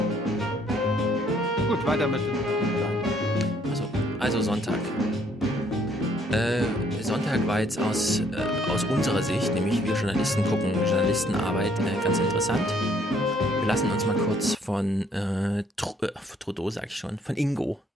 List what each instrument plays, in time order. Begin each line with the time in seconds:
Already playing: clean electric guitar F3, reed electric piano F3 A#3 D#4 G#4
0.09 clean electric guitar G#3 C#4 F4, closed hi-hat, shekere
0.25 fingered electric bass A#1, clean electric guitar D#3, snare, high conga
0.39 tenor saxophone A#3, trumpet A#4, snare, closed hi-hat, shekere
0.55 fingered electric bass A#1
0.68 clean electric guitar G#3 C#4 F4, tenor saxophone C4, trumpet C5, kick, snare, closed hi-hat, high conga, shekere
0.84 fingered electric bass G#1, high conga
0.98 fingered electric bass F2, clean electric guitar D#3, reed electric piano F3 A#3 D#4 G#4, closed hi-hat, high conga, shekere
1.14 snare
1.26 clean electric guitar F3 G#3 C#4 F4, tenor saxophone A#3, trumpet A#4, closed hi-hat, low conga, shekere
1.43 closed hi-hat
1.57 fingered electric bass A#1, clean electric guitar G3, kick, snare, closed hi-hat, low conga, shekere
1.72 reed electric piano D#4 G#4, snare
1.84 reed electric piano F3 A#3 D#4 G#4, tenor saxophone G#3, clean electric guitar G#3 C#4, trumpet G#4, kick, closed hi-hat, high conga, shekere
1.89 clean electric guitar F4, snare
2.02 fingered electric bass A#1, clean electric guitar F3
2.17 closed hi-hat, shekere
2.32 fingered electric bass A#1, clean electric guitar G3, snare
2.43 tenor saxophone G#3, clean electric guitar G#3 C#4 F4, trumpet G#4, shekere
2.48 closed hi-hat
2.61 fingered electric bass A#1, reed electric piano F3 A#3 D#4 G#4, clean electric guitar F3 C#4 F4, snare, closed hi-hat, high conga
2.75 closed hi-hat, shekere
2.90 fingered electric bass A#1
3.04 clean electric guitar G3 G#3 C#4, tenor saxophone C#4, trumpet C#5, muted clean electric guitar stroke, kick, snare, closed hi-hat, high conga, shekere
3.20 fingered electric bass G#1, reed electric piano F3 A#3 D#4 F4, snare
3.35 fingered electric bass F2, clean electric guitar F3, closed hi-hat, high conga, shekere
3.64 clean electric guitar C#3 G#3 F4, reed electric piano F3 A#3 D#4 G#4, closed hi-hat, low conga, shekere
3.81 closed hi-hat
3.93 fingered electric bass F1, clean electric guitar D#3 G3 G#3 C4 G4, kick, closed hi-hat, low conga, shekere
4.09 reed electric piano D#4 G#4
4.23 clean electric guitar D#3 G#3 C4 G4, reed electric piano F3 A#3 D#4 A#4, kick, snare, closed hi-hat, high conga, shekere
4.37 fingered electric bass F1, clean electric guitar D#3, snare, closed hi-hat, high conga
4.52 closed hi-hat, shekere
4.68 fingered electric bass F1, reed electric piano F3 A#3 D#4 F4, clean electric guitar F3, snare
4.82 clean electric guitar D#3 G#3 C4 G4, closed hi-hat, shekere
4.97 fingered electric bass F1, clean electric guitar D#3, snare, high conga
5.12 closed hi-hat, shekere
5.27 fingered electric bass F1
5.41 clean electric guitar C#3 D#3 G#3 C4 G4, kick, snare, closed hi-hat, high conga, shekere
5.56 fingered electric bass D#2, high conga
5.71 fingered electric bass C2, clean electric guitar D#3, reed electric piano F3 A#3 D#4 G4, closed hi-hat, high conga, shekere
5.89 snare
6.00 clean electric guitar D#3 F3 G#3 C4 G4, closed hi-hat, high conga, low conga, shekere
6.18 snare, closed hi-hat
6.29 fingered electric bass F1, clean electric guitar G3, kick, closed hi-hat, low conga, shekere
6.45 reed electric piano D#4 G#4, snare
6.59 clean electric guitar D#3 G#3 C4 G4, reed electric piano F3 A#3 D#4 G#4, kick, snare, closed hi-hat, high conga, shekere
6.74 fingered electric bass F1, clean electric guitar F3 G#3 C4 G4, kick
6.91 closed hi-hat, shekere
7.04 fingered electric bass F1, clean electric guitar G3, snare, high conga
7.18 clean electric guitar G#3 C4 G4, open hi-hat, shekere
7.33 fingered electric bass F1, reed electric piano F3 A#3 D#4 G#4, clean electric guitar F3 G#3 C4 G4, kick, snare, closed hi-hat, high conga
7.49 closed hi-hat, shekere
7.65 fingered electric bass F1
7.77 clean electric guitar D#3 G3 G#3 C4 G4, muted fingered electric bass stroke, snare, closed hi-hat, high conga, shekere
7.93 fingered electric bass D#2, reed electric piano F3 A#3 D#4 G#4, high conga
8.08 fingered electric bass C2, clean electric guitar F3, snare, closed hi-hat, high conga, shekere
8.37 clean electric guitar D#3 G#3 C4 G4, reed electric piano F3 A#3 D#4 G#4, tenor saxophone D#4, trumpet D#5, kick, closed hi-hat, shekere
8.52 closed hi-hat, low conga
8.66 fingered electric bass A#1, clean electric guitar F3 G#3 C#4 F4, kick, closed hi-hat, low conga, shekere
8.81 reed electric piano D#4 G#4
8.96 reed electric piano F3 A#3 D#4 G#4, clean electric guitar G#3 C#4 F4, tenor saxophone C#4, trumpet C#5, kick, snare, closed hi-hat, high conga, shekere
9.11 fingered electric bass A#1, clean electric guitar C#3 C#4 F4, closed hi-hat
9.27 closed hi-hat, shekere
9.41 fingered electric bass A#1, clean electric guitar F3, reed electric piano F3 A#3 D#4 G#4, snare
9.55 clean electric guitar G#3 C#4, closed hi-hat, shekere
9.69 fingered electric bass A#1, clean electric guitar A#2 C#4, muted clean electric guitar stroke, snare, high conga
9.85 tenor saxophone C4, trumpet C5, closed hi-hat, shekere
10.00 fingered electric bass A#1
10.14 clean electric guitar C#3 G#3 C#4 F4, tenor saxophone C#4, trumpet C#5, kick, snare, closed hi-hat, high conga, shekere
10.29 fingered electric bass G#1
10.43 fingered electric bass F2, clean electric guitar D#3, reed electric piano F3 A#3 D#4 G#4, closed hi-hat, high conga, shekere
10.74 clean electric guitar F3 G#3 C#4 F4, tenor saxophone C4, trumpet C5, closed hi-hat, low conga, shekere
10.89 snare, closed hi-hat
11.03 fingered electric bass A#1, clean electric guitar G3, kick, snare, closed hi-hat, low conga, shekere
11.19 reed electric piano D#4 A#4
11.33 reed electric piano F3 A#3 D#4 G#4, clean electric guitar G#3 C#4 F4, tenor saxophone A#3, trumpet A#4, kick, snare, closed hi-hat, high conga, shekere
11.47 fingered electric bass A#1, clean electric guitar F3 C#4, muted clean electric guitar stroke
11.63 closed hi-hat, shekere
11.77 fingered electric bass A#1, clean electric guitar G3, snare, high conga
11.92 clean electric guitar G#3 F4, closed hi-hat, shekere
11.96 tenor saxophone A#3, trumpet A#4
12.07 fingered electric bass A#1, reed electric piano F3 A#3 D#4 G#4, clean electric guitar F3 C#4 F4, snare, closed hi-hat, high conga
12.23 closed hi-hat, shekere
12.37 fingered electric bass A#1
12.51 clean electric guitar G3 G#3 C#4 F4, tenor saxophone D#4, trumpet D#5, kick, snare, closed hi-hat, high conga, shekere
12.66 fingered electric bass G#1, reed electric piano F3 A#3 D#4 G#4
12.81 fingered electric bass F2, clean electric guitar F3, closed hi-hat, high conga, shekere
12.98 snare
13.10 clean electric guitar C#3 G#3 C#4 F4, reed electric piano F3 A#3 D#4 G#4, tenor saxophone C4, trumpet C5, closed hi-hat, high conga, low conga, shekere
13.26 closed hi-hat
13.39 fingered electric bass F1, clean electric guitar D#3 G3 G#3 C4 G4, kick, closed hi-hat, low conga, shekere
13.55 reed electric piano D#4 G#4, snare
13.68 clean electric guitar D#3 G#3 C4 G4, reed electric piano F3 A#3 D#4 G#4, tenor saxophone A#3, kick, snare, closed hi-hat, high conga, shekere
13.73 trumpet A#4
13.84 fingered electric bass F1, clean electric guitar D#3 G#3 C4 G4, closed hi-hat, high conga
14.00 closed hi-hat, shekere
14.14 fingered electric bass F1, reed electric piano F3 A#3 D#4 G#4, clean electric guitar F3, snare, high conga
14.28 clean electric guitar D#3 C4 G4, closed hi-hat, shekere
14.43 fingered electric bass F1, clean electric guitar G#3 C4 G4, muted clean electric guitar stroke, snare, high conga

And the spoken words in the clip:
sorry. Gut, weiter mit, mit deinem. Also, also Sonntag. Äh, Sonntag war jetzt aus, äh, aus unserer Sicht, nämlich wir Journalisten gucken Journalistenarbeit, äh, ganz interessant. Wir lassen uns mal kurz von äh, Tru äh, Trudeau, sag ich schon, von Ingo